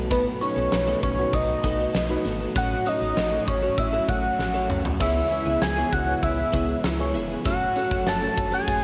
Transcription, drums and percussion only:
0.11 kick, closed hi-hat
0.41 closed hi-hat
0.72 snare, closed hi-hat, tambourine
1.03 kick, closed hi-hat
1.33 kick, closed hi-hat
1.64 kick, closed hi-hat
1.94 snare, closed hi-hat, tambourine
2.25 closed hi-hat
2.56 kick, closed hi-hat
2.86 closed hi-hat
3.17 snare, closed hi-hat, tambourine
3.48 kick, closed hi-hat
3.78 kick, closed hi-hat
4.09 kick, closed hi-hat
4.39 snare
4.70 mid tom
4.85 floor tom
5.00 kick, crash
5.31 closed hi-hat
5.61 snare, closed hi-hat, tambourine
5.92 kick, closed hi-hat
6.23 kick, closed hi-hat
6.53 kick, closed hi-hat
6.84 snare, closed hi-hat, tambourine
7.15 closed hi-hat
7.45 kick, closed hi-hat
7.76 closed hi-hat
7.91 kick
8.06 snare, closed hi-hat, tambourine
8.37 kick, closed hi-hat
8.68 kick, closed hi-hat

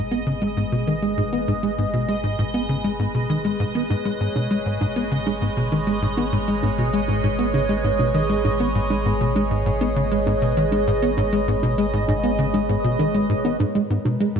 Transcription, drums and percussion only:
3.90 low bongo, cabasa
4.36 low bongo, cabasa
4.51 cabasa
4.81 low bongo
4.96 cabasa
5.11 cabasa
5.27 low bongo
5.57 cabasa
5.72 low bongo, cabasa
6.17 low bongo, cabasa
6.32 cabasa
6.63 low bongo
6.78 cabasa
6.93 cabasa
7.08 low bongo
7.39 cabasa
7.54 low bongo, cabasa
7.99 low bongo, cabasa
8.14 cabasa
8.45 low bongo
8.60 cabasa
8.75 cabasa
8.90 low bongo
9.20 cabasa
9.35 low bongo, cabasa
9.81 low bongo, cabasa
9.96 cabasa
10.26 low bongo
10.42 cabasa
10.57 cabasa
10.72 low bongo
11.02 cabasa
11.17 low bongo, cabasa
11.32 cabasa
11.63 low bongo, cabasa
11.78 cabasa
12.08 low bongo
12.23 cabasa
12.38 cabasa
12.54 low bongo, cabasa
12.84 cabasa
12.99 low bongo, cabasa
13.45 low bongo, cabasa
13.60 low bongo, cabasa
14.05 low bongo, cabasa
14.20 cabasa

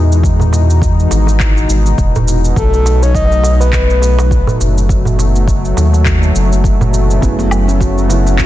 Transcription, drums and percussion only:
0.12 cabasa
0.23 kick, cabasa
0.40 darbuka ka, darbuka dum, cabasa
0.53 darbuka tek, cabasa
0.70 cabasa
0.82 kick, cabasa
1.00 cabasa
1.11 darbuka tek, cabasa
1.27 darbuka ka, cabasa
1.40 kick, clap, cabasa
1.57 cabasa
1.70 cabasa
1.86 cabasa
1.98 kick, cabasa
2.15 darbuka dum, cabasa
2.28 darbuka tek, cabasa
2.45 cabasa
2.56 kick, cabasa
2.73 darbuka ka, cabasa
2.86 darbuka tek, cabasa
3.03 cabasa
3.15 kick, cabasa
3.32 cabasa
3.44 darbuka tek, cabasa
3.61 darbuka ka, cabasa
3.73 kick, clap, cabasa
3.90 cabasa
4.02 darbuka ka, cabasa
4.19 darbuka tek, cabasa
4.31 kick, cabasa
4.47 darbuka dum, cabasa
4.61 darbuka ka, cabasa
4.78 cabasa
4.89 kick, cabasa
5.05 darbuka ka, darbuka dum, cabasa
5.19 darbuka tek, cabasa
5.36 cabasa
5.48 kick, cabasa
5.65 cabasa
5.77 darbuka tek, cabasa
5.93 darbuka ka, cabasa
6.06 kick, clap, cabasa
6.23 cabasa
6.35 cabasa
6.52 cabasa
6.64 kick, cabasa
6.81 darbuka ka, darbuka dum, cabasa
6.93 darbuka tek, cabasa
7.11 cabasa
7.22 kick, cabasa
7.39 darbuka ka, cabasa
7.51 darbuka tek, cabasa, low woodblock
7.69 cabasa
7.81 kick, cabasa
7.98 cabasa
8.10 darbuka tek, cabasa
8.27 darbuka ka, cabasa
8.39 kick, clap, cabasa

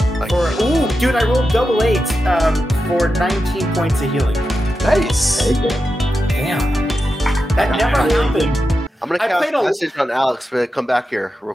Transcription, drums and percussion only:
0.00 kick, open hi-hat
0.30 kick, closed hi-hat, crash
0.60 closed hi-hat
0.75 closed hi-hat
0.90 snare, closed hi-hat
1.20 closed hi-hat
1.35 closed hi-hat
1.50 kick, closed hi-hat
1.80 closed hi-hat
1.95 closed hi-hat
2.10 snare, closed hi-hat
2.40 open hi-hat
2.55 closed hi-hat
2.70 kick, closed hi-hat
3.00 closed hi-hat
3.15 closed hi-hat
3.30 snare, closed hi-hat
3.60 closed hi-hat
3.75 closed hi-hat
3.90 kick, closed hi-hat
4.20 kick, closed hi-hat
4.35 closed hi-hat
4.50 snare, closed hi-hat
4.80 open hi-hat
4.95 closed hi-hat
5.10 kick, closed hi-hat
5.40 closed hi-hat
5.55 closed hi-hat
5.70 snare, closed hi-hat
6.00 closed hi-hat
6.15 closed hi-hat
6.30 kick, closed hi-hat
6.60 closed hi-hat
6.75 closed hi-hat
6.90 snare, closed hi-hat
7.20 open hi-hat
7.35 closed hi-hat
7.50 kick, closed hi-hat
7.80 closed hi-hat
7.95 closed hi-hat
8.10 snare, closed hi-hat
8.40 closed hi-hat
8.55 closed hi-hat
8.70 kick, closed hi-hat

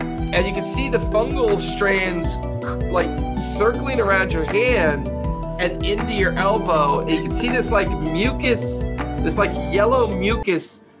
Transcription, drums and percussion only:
0.18 kick, closed hi-hat
0.23 closed hi-hat
0.27 closed hi-hat
0.32 closed hi-hat
0.37 kick, closed hi-hat
0.42 closed hi-hat
0.46 closed hi-hat
0.51 closed hi-hat
0.74 kick, closed hi-hat
0.93 open hi-hat
1.02 kick
1.12 closed hi-hat
1.31 kick, closed hi-hat
1.40 closed hi-hat
1.49 clap, closed hi-hat
1.68 closed hi-hat
1.74 closed hi-hat
1.81 closed hi-hat
1.87 closed hi-hat
1.93 clap, closed hi-hat
1.99 closed hi-hat
2.06 closed hi-hat
2.24 kick, closed hi-hat
2.43 closed hi-hat
2.62 closed hi-hat
2.81 kick
2.99 clap, closed hi-hat
3.18 kick
3.37 closed hi-hat
3.42 closed hi-hat
3.46 closed hi-hat
3.51 closed hi-hat
3.55 closed hi-hat
3.74 closed hi-hat
3.93 open hi-hat
4.12 closed hi-hat
4.31 kick
4.49 clap, closed hi-hat
4.68 kick, closed hi-hat
5.05 closed hi-hat
5.24 kick, closed hi-hat
5.43 closed hi-hat
5.62 closed hi-hat
5.81 kick
5.99 clap, closed hi-hat
6.18 kick
6.37 closed hi-hat
6.42 closed hi-hat
6.46 closed hi-hat
6.51 closed hi-hat
6.55 closed hi-hat
6.74 closed hi-hat
6.93 open hi-hat
7.12 closed hi-hat
7.31 kick
7.40 cross-stick
7.49 clap, closed hi-hat
7.68 kick, closed hi-hat
7.73 closed hi-hat
7.78 closed hi-hat
7.82 closed hi-hat
7.87 kick
8.06 closed hi-hat
8.24 kick, closed hi-hat
8.43 closed hi-hat
8.62 closed hi-hat
8.81 kick
8.99 clap, closed hi-hat
9.18 kick
9.37 closed hi-hat
9.42 closed hi-hat
9.46 closed hi-hat
9.51 closed hi-hat
9.56 closed hi-hat
9.74 closed hi-hat
9.93 open hi-hat
10.12 closed hi-hat
10.31 kick

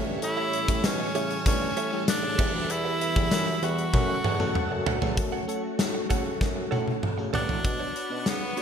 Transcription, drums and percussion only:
0.22 closed hi-hat
0.53 closed hi-hat
0.68 kick, closed hi-hat
0.84 snare, closed hi-hat, tambourine
1.15 closed hi-hat
1.31 closed hi-hat
1.46 kick, closed hi-hat
1.77 closed hi-hat
2.08 snare, closed hi-hat, tambourine
2.39 kick, crash
2.70 closed hi-hat
3.01 closed hi-hat
3.16 kick
3.31 snare, closed hi-hat, tambourine
3.63 closed hi-hat
3.78 closed hi-hat
3.93 kick, high tom
4.24 mid tom
4.40 mid tom
4.55 mid tom
4.87 floor tom
5.02 floor tom
5.17 kick, closed hi-hat
5.49 closed hi-hat
5.79 snare, closed hi-hat
6.10 kick, closed hi-hat
6.41 kick, snare
6.72 high tom
6.87 high tom
7.03 mid tom
7.34 floor tom
7.49 floor tom
7.65 kick, closed hi-hat
7.96 closed hi-hat
8.26 snare, closed hi-hat
8.57 closed hi-hat

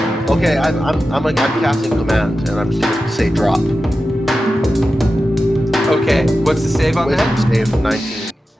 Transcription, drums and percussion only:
0.02 mid tom
0.20 mid tom
0.28 closed hi-hat
0.38 mid tom
0.46 open hi-hat
0.64 closed hi-hat, mid tom
0.82 mid tom
0.93 kick
1.00 mid tom, open hi-hat
1.29 mid tom
1.37 snare, closed hi-hat
1.48 mid tom
1.66 mid tom
1.73 closed hi-hat
1.84 open hi-hat
1.91 kick, mid tom
2.09 kick, closed hi-hat
2.20 mid tom
2.39 mid tom
2.46 closed hi-hat
2.64 mid tom
2.83 snare, closed hi-hat, mid tom
2.93 open hi-hat
3.01 mid tom
3.19 closed hi-hat
3.30 mid tom
3.35 mid tom
3.37 mid tom, open hi-hat
3.41 mid tom
3.43 mid tom
3.51 closed hi-hat, mid tom
3.66 mid tom
3.84 kick
3.92 mid tom, open hi-hat
4.10 mid tom
4.28 snare, closed hi-hat, mid tom
4.57 mid tom
4.64 closed hi-hat
4.75 mid tom, open hi-hat
4.83 kick
4.93 mid tom
5.01 kick, closed hi-hat
5.19 mid tom
5.37 closed hi-hat, mid tom
5.55 mid tom
5.73 snare, closed hi-hat
5.84 mid tom, open hi-hat
6.02 mid tom
6.10 closed hi-hat
6.20 mid tom
6.28 open hi-hat
6.46 closed hi-hat, mid tom
6.57 closed hi-hat
6.64 mid tom
6.75 kick
6.82 mid tom, open hi-hat
6.93 closed hi-hat
7.11 mid tom
7.19 snare, closed hi-hat
7.29 mid tom
7.37 closed hi-hat
7.47 mid tom
7.55 closed hi-hat
7.65 open hi-hat
7.73 kick, mid tom
7.91 closed hi-hat

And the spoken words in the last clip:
I'm, I'm Okay, I'm, I'm I'm like I'm casting command, and I'm just gonna say drop. Okay, what's the save on Wisdom that? save 19.